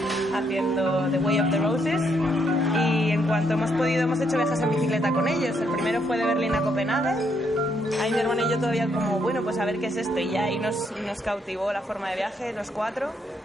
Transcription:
Already playing: C3
0.02 G3 C5 C6
0.17 G4
0.31 C4
0.44 G4
0.59 C4 A#4 A#5
0.72 G3
0.86 D3 C#5 C#6
0.99 C#4
1.12 E3
1.26 C#4 E5 E6
1.38 E3 F#5 F#6
1.51 E4
1.65 D4
1.79 E4
1.93 E3 E5 E6
2.07 E4
2.20 C#4
2.34 E4
2.47 C#4 F#5 F#6
2.61 E3
2.75 E3 G5 G6
2.89 D4
3.02 E3
3.16 D4
3.29 E3 F#5 F#6
3.42 E4
3.54 D4
3.68 E4
3.82 E3 E5 E6
3.95 E4
4.09 D4
4.22 E4
4.35 D4 D5 D6
4.48 E3
4.62 D3 A4 A5
4.75 C4
4.89 F3
5.02 C4 C5 C6
5.15 F3 D5 D6
5.30 F4
5.41 D#4
5.54 F4
5.68 F3 C5 C6
5.82 F4
5.95 C4
6.10 F4
6.22 C4 D5 D6
6.36 F3
6.49 D3 D5 D6
6.63 C4
6.75 C5
6.89 C4 F5 F6
7.03 C5 G5 G6
7.17 A4
7.30 G4
7.44 A4
7.56 D3 F5 F6
7.70 A3
7.85 A4
7.99 A3
8.12 A4 G5 G6
8.26 G4
8.40 D#3 F5 F6
8.53 C4
8.67 F#3
8.80 C4
8.94 F#3 D#5 D#6
9.07 F#4
9.21 F4 C5 C6
9.35 F#4
9.49 F#3 A#4 A#5
9.63 F#4
9.76 C4
9.91 F#4
10.05 C4 A4 A5
10.21 F#3
10.30 A#2 D3 C4
10.35 A#4 A#5
10.42 A#4 A#5
10.49 A#4 A#5
10.56 A#4 A#5
10.63 A#4 A#5
10.69 A#4 A#5
10.76 A#4 A#5
10.81 A#5

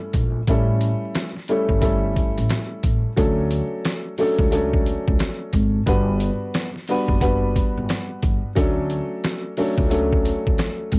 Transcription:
Already playing: G3 A3 C#4 E4 A4
0.13 A#1, kick, closed hi-hat
0.47 A1 G3 A3 C#4 E4 A4, kick, closed hi-hat
0.81 closed hi-hat
1.15 snare, closed hi-hat
1.36 snare
1.48 G3 A3 C#4 E4 A4, closed hi-hat
1.69 G1, kick
1.81 G3 A3 C#4 E4 A4, kick, closed hi-hat
2.16 kick, closed hi-hat
2.38 A1, closed hi-hat
2.50 snare, closed hi-hat
2.83 A1, kick, closed hi-hat
3.16 D2 F#3 A3 C#4 D4 A4, kick, closed hi-hat
3.51 closed hi-hat
3.85 snare, closed hi-hat
4.18 F#3 A3 C#4 D4 A4, open hi-hat
4.39 C#2, kick
4.51 F#3 A3 C#4 D4 A4, closed hi-hat
4.73 kick
4.86 closed hi-hat
5.08 C#2, kick
5.19 snare, closed hi-hat
5.53 G#1, kick, closed hi-hat
5.86 G1 G3 B3 D4 F#4 B4, kick, closed hi-hat
6.20 closed hi-hat
6.54 snare, closed hi-hat
6.76 snare
6.87 G3 B3 D4 F#4 B4, open hi-hat
7.08 F#1, kick
7.21 G3 B3 D4 F#4 B4, kick, closed hi-hat
7.56 kick, closed hi-hat
7.77 G1
7.89 snare, closed hi-hat
8.22 G1, kick, closed hi-hat
8.55 D2 F#3 A3 C#4 D4 A4, kick, closed hi-hat
8.90 closed hi-hat
9.24 snare, closed hi-hat
9.57 F#3 A3 C#4 D4 A4, open hi-hat
9.78 C#2, kick
9.90 F#3 A3 C#4 D4 A4, closed hi-hat
10.13 kick
10.25 closed hi-hat
10.47 C#2, kick
10.58 snare, closed hi-hat
10.92 G#1, kick, closed hi-hat

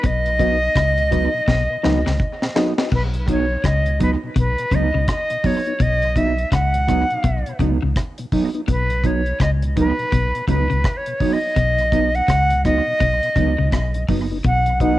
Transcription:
0.03 B1 B2 D#5, kick, closed hi-hat
0.26 B2, closed hi-hat
0.39 F#3 B3 D#4 F#4 B4 D#5, kick, closed hi-hat
0.76 C#2 C#3, kick, cross-stick, closed hi-hat
0.98 B2, closed hi-hat
1.11 F#3 B3 D#4 F#4 B4 D#5, kick, closed hi-hat
1.34 B2
1.48 B1 B2, kick, snare
1.70 B2 B4 D#5
1.83 C#2 C#3 F#3 B3 D#4 F#4 B4 D#5, snare
2.06 C#2 B2 C#3, snare
2.20 kick
2.42 B2, snare
2.56 F#3 B3 D#4 F#4 B4 D#5, snare
2.78 B3 D#4 F#4 B4 D#5, snare
2.91 B1 B2 B4, kick, crash
3.14 B2, closed hi-hat
3.28 F#3 B3 D#4 C#5, kick, closed hi-hat
3.64 C#2 C#3 D#5, kick, cross-stick, closed hi-hat
3.86 B2, closed hi-hat
4.00 F#3 B3 D#4 B4, kick, closed hi-hat
4.24 B2
4.36 B1 B2 B4, kick, closed hi-hat
4.58 B2, closed hi-hat
4.71 C#2 C#3 F#3 B3 D#4 D#5, kick, closed hi-hat
4.94 C#2 B2 C#3
5.08 D#5, kick, cross-stick, closed hi-hat
5.30 B2, muted clean electric guitar stroke, closed hi-hat
5.44 F#3 B3 D#4 C#5, kick, open hi-hat
5.66 B3 D#4, closed hi-hat
5.80 B1 B2 D#5, kick, closed hi-hat
6.02 B2, closed hi-hat
6.16 F#3 B3 D#4 E5, kick, closed hi-hat
6.38 closed hi-hat
6.52 C#2 C#3 F#5, kick, cross-stick, closed hi-hat
6.74 B2, closed hi-hat
6.87 F#3 B3 D#4, kick, cross-stick, closed hi-hat
7.10 B2, closed hi-hat
7.24 B1 B2, kick, closed hi-hat
7.46 B2, closed hi-hat
7.59 C#2 C#3 F#3 B3 D#4, kick, closed hi-hat
7.82 C#2 B2 C#3
7.96 kick, cross-stick, closed hi-hat
8.18 B2, muted clean electric guitar stroke, closed hi-hat
8.32 F#3 B3 D#4, kick, open hi-hat
8.54 B3 D#4, closed hi-hat
8.68 B1 B2 B4, kick, closed hi-hat
8.90 B2, closed hi-hat
9.04 F#3 B3 D#4 C#5, kick, closed hi-hat
9.26 closed hi-hat
9.40 C#2 C#3 D#5, kick, cross-stick, closed hi-hat
9.62 B2, closed hi-hat
9.76 F#3 B3 D#4 B4, kick, closed hi-hat
9.99 B2, closed hi-hat
10.12 B1 B2, kick, closed hi-hat
10.35 B2, closed hi-hat
10.48 C#2 C#3 F#3 B3 D#4 B4, kick, closed hi-hat
10.70 C#2 B2 C#3, closed hi-hat
10.84 kick, cross-stick, closed hi-hat
10.97 C#5
11.06 B2, closed hi-hat
11.20 F#3 B3 D#4, kick, open hi-hat
11.33 D#5
11.56 B1 B2, kick, closed hi-hat
11.79 B2, closed hi-hat
11.92 F#3 B3 D#4, kick, closed hi-hat
12.15 F#5, closed hi-hat
12.28 C#2 C#3, kick, cross-stick, closed hi-hat
12.50 B2, closed hi-hat
12.65 F#3 B3 D#4 D#5, kick, cross-stick, closed hi-hat
12.87 B2
13.00 B1 B2, kick, closed hi-hat
13.22 B2, closed hi-hat
13.36 C#2 C#3 F#3 B3 D#4, kick, closed hi-hat
13.58 C#2 B2 C#3
13.72 B1 B2, kick, cross-stick, closed hi-hat
13.94 B2, muted clean electric guitar stroke, closed hi-hat
14.08 F#1 F#2 F#3 B3 D#4, kick, open hi-hat
14.31 B3 D#4
14.44 B1 B2 F#5, kick, closed hi-hat
14.66 B2, closed hi-hat
14.80 F#3 B3 D#4 F#4 B4 D#5 F#5, kick, closed hi-hat

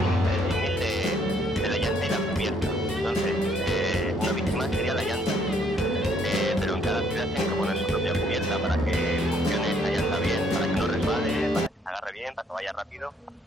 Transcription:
Already playing: E2 B2 E3
0.00 E1
0.24 A1 A2 E3 A3, floor tom
0.39 floor tom
0.51 E1 B4, kick, closed hi-hat
0.77 A4, closed hi-hat
0.90 closed hi-hat
1.03 D2, snare, closed hi-hat
1.29 closed hi-hat
1.56 E1 B4, kick, closed hi-hat
1.83 F#1 C#5, kick, closed hi-hat
1.95 closed hi-hat
2.09 snare, closed hi-hat
2.36 E1, kick, closed hi-hat
2.62 D2 A4, kick, closed hi-hat
2.89 G4, closed hi-hat
3.13 E1, snare, closed hi-hat
3.40 E1, closed hi-hat
3.45 B4
3.55 closed hi-hat
3.67 G1, kick, closed hi-hat
3.94 E1, kick, closed hi-hat
4.21 snare, closed hi-hat
4.47 D2, kick, closed hi-hat
4.61 closed hi-hat
4.72 E1 B4, kick, closed hi-hat
4.98 A4, closed hi-hat
5.13 closed hi-hat
5.25 D2, snare, closed hi-hat
5.52 G4, closed hi-hat
5.78 E1 B4, kick, closed hi-hat
6.03 F#1 C#5, kick, closed hi-hat
6.18 closed hi-hat
6.32 snare, closed hi-hat
6.39 C5
6.57 E1, kick, closed hi-hat
6.83 D2 B4, kick, closed hi-hat
7.10 A4, closed hi-hat
7.36 E1 G4, snare, closed hi-hat
7.62 E1 B4, closed hi-hat
7.76 closed hi-hat
7.89 G1, kick, closed hi-hat
8.14 E1, kick, closed hi-hat
8.41 snare
8.67 D2, mid tom
8.80 floor tom
8.93 E1 E2 B2 E3 B4, kick, closed hi-hat, crash
9.18 A4, closed hi-hat
9.31 closed hi-hat
9.44 D2 D3 A3 D4, snare, closed hi-hat
9.72 closed hi-hat
9.78 G4
9.98 E1 E2 B2 E3 B4, kick, closed hi-hat
10.12 snare
10.24 F#1 F#2 C#3 F#3 C#5, kick, closed hi-hat
10.37 closed hi-hat
10.50 snare, closed hi-hat
10.76 E1 E2 B2 E3, kick, closed hi-hat
11.02 D2 D3 A3 D4 A4, kick, closed hi-hat
11.29 G4, closed hi-hat
11.55 E1 E2 B2 E3, snare, closed hi-hat

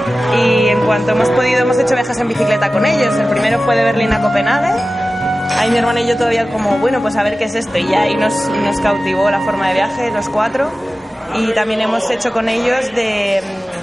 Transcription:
Already playing: C#5
0.06 B2 B4
0.44 F#3
0.82 D#4
1.20 F#4 B4
1.59 D#4
2.35 C#3 D#5
2.73 G#3
3.11 C#4
3.50 C#3 C#5
3.92 G#3 F5
4.33 C#4
4.76 F#2 F#5
5.21 C#3
5.69 A#3
6.19 D#4
6.70 C#4 C#5
7.26 D#5
7.67 F#2
7.74 C#3
7.81 F#3 A#5
7.88 D#4
7.96 A#4
8.02 C#5

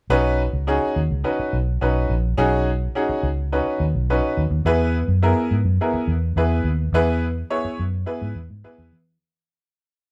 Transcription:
0.10 B1 C#4 D#4 F#4 B4
0.53 C#2
0.67 C#4 D#4 F#4 G#4
0.96 D#2
1.11 C#2
1.24 C#4 D#4 F#4 B4
1.39 muted fingered electric bass stroke
1.53 B1
1.81 B1 C#4 D#4 F#4 B4
2.10 A#1
2.37 B1 C#4 D#4 F#4 G#4
2.95 C#4 D#4 F#4 G#4
3.09 muted fingered electric bass stroke
3.23 C#2
3.52 C#4 D#4 F#4 B4
3.80 D#2
3.95 B1
4.10 C#4 D#4 F#4 B4
4.37 D#2
4.51 D#2
4.65 E2 B3 E4 G#4 B4
5.08 F#2
5.22 B3 E4 G#4 A#4
5.51 G#2
5.65 F#2
5.81 B3 E4 G#4 A#4
5.94 muted fingered electric bass stroke
6.08 E2
6.36 E2 B3 E4 G#4 B4
6.64 D#2
6.93 E2 B3 E4 G#4 B4
7.50 B3 E4 G#4 C#5
7.65 muted fingered electric bass stroke
7.79 F#2
8.06 B3 E4 G#4 B4
8.22 G#2
8.35 E2
8.50 G#2
8.64 B3 E4 G#4 B4
8.78 E2
8.92 E3

